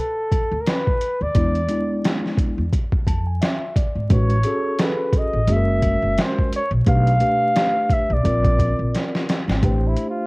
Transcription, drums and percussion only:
0.31 kick, closed hi-hat
0.66 snare, closed hi-hat
0.87 kick
1.01 closed hi-hat
1.35 kick, closed hi-hat
1.55 closed hi-hat
1.69 closed hi-hat
2.04 snare, closed hi-hat
2.26 snare
2.37 kick, closed hi-hat
2.73 kick, closed hi-hat
2.92 kick
3.07 kick, closed hi-hat
3.42 snare, closed hi-hat
3.76 kick, closed hi-hat
4.10 kick, closed hi-hat
4.30 closed hi-hat
4.44 closed hi-hat
4.79 snare, closed hi-hat
5.13 kick, closed hi-hat
5.48 closed hi-hat
5.82 kick, closed hi-hat
6.18 snare, closed hi-hat
6.39 kick
6.53 closed hi-hat
6.87 kick, closed hi-hat
7.07 closed hi-hat
7.20 closed hi-hat
7.56 snare, closed hi-hat
7.89 kick, closed hi-hat
8.25 kick, closed hi-hat
8.45 kick, closed hi-hat
8.59 kick, closed hi-hat
8.95 snare, closed hi-hat
9.15 snare
9.29 snare, closed hi-hat
9.50 snare
9.63 kick, closed hi-hat
9.97 closed hi-hat

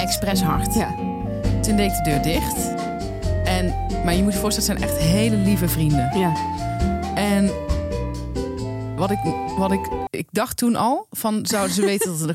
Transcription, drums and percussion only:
1.44 kick, cross-stick, closed hi-hat, shaker
1.66 closed hi-hat, shaker
1.89 closed hi-hat
2.10 kick, cross-stick, closed hi-hat, shaker
2.32 kick, closed hi-hat, shaker
2.55 closed hi-hat, shaker
2.77 cross-stick, closed hi-hat, shaker
3.00 kick, closed hi-hat, shaker
3.22 kick, closed hi-hat, shaker
3.44 cross-stick, closed hi-hat, shaker
3.68 closed hi-hat
3.89 kick, closed hi-hat, shaker
4.12 kick, cross-stick, closed hi-hat, shaker
4.34 closed hi-hat, shaker
4.56 closed hi-hat, shaker
4.78 kick, closed hi-hat, shaker
5.00 kick, cross-stick, closed hi-hat, shaker
5.23 closed hi-hat, shaker
5.45 closed hi-hat, shaker
5.67 kick, cross-stick, closed hi-hat, shaker
5.89 kick, closed hi-hat, shaker
6.12 closed hi-hat, shaker
6.35 cross-stick, closed hi-hat, shaker
6.57 kick, closed hi-hat, shaker
6.79 kick, closed hi-hat, shaker
7.02 cross-stick, closed hi-hat, shaker
7.24 closed hi-hat, shaker
7.47 kick, closed hi-hat, shaker
7.69 kick, cross-stick, closed hi-hat, shaker
7.91 closed hi-hat, shaker
8.14 closed hi-hat
8.35 kick, closed hi-hat, shaker
8.58 shaker
8.80 shaker
9.03 shaker
9.25 shaker
9.48 shaker
9.71 shaker

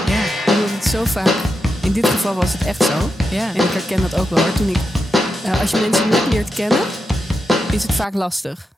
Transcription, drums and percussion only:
0.07 kick, crash, shaker
0.27 open hi-hat, shaker
0.47 snare, open hi-hat, shaker
0.67 open hi-hat, shaker
0.86 kick, open hi-hat, shaker
1.05 kick, open hi-hat, shaker
1.26 snare, open hi-hat, shaker
1.45 kick, open hi-hat, shaker
1.64 kick, open hi-hat, shaker
1.83 kick, open hi-hat, shaker
2.03 snare, open hi-hat, shaker
2.23 open hi-hat, shaker
2.42 kick, open hi-hat, shaker
2.61 kick, open hi-hat, shaker
2.80 snare, open hi-hat, shaker
3.01 kick, open hi-hat, shaker
3.11 shaker
3.20 kick, open hi-hat, shaker
3.39 open hi-hat, shaker
3.59 snare, open hi-hat, shaker
3.70 snare
3.79 open hi-hat, shaker
3.97 kick, open hi-hat, shaker
4.17 kick, open hi-hat, shaker
4.36 snare, open hi-hat, shaker
4.56 kick, open hi-hat, shaker
4.66 shaker
4.75 kick, open hi-hat, shaker
4.95 kick, open hi-hat, shaker
5.13 snare, open hi-hat, shaker
5.34 open hi-hat
5.45 shaker
5.54 kick, snare, shaker
5.73 snare, shaker
5.93 snare, shaker
6.13 snare, shaker
6.24 shaker
6.32 kick, open hi-hat, shaker
6.51 open hi-hat, shaker
6.71 snare, open hi-hat, shaker
6.80 snare
6.90 open hi-hat, shaker
7.09 kick, open hi-hat, shaker
7.30 kick, open hi-hat, shaker
7.49 snare, open hi-hat, shaker
7.70 kick, open hi-hat, shaker
7.82 shaker
7.89 kick, open hi-hat, shaker

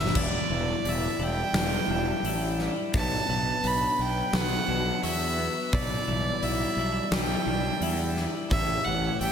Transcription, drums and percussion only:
0.06 snare
0.15 kick, crash
0.85 open hi-hat
1.54 snare, open hi-hat
2.24 open hi-hat
2.59 snare
2.93 kick, open hi-hat
3.64 open hi-hat
4.33 snare, open hi-hat
5.03 open hi-hat
5.73 kick, open hi-hat
6.43 open hi-hat
7.12 snare, open hi-hat
7.82 open hi-hat
8.16 snare
8.51 kick, open hi-hat
9.21 open hi-hat

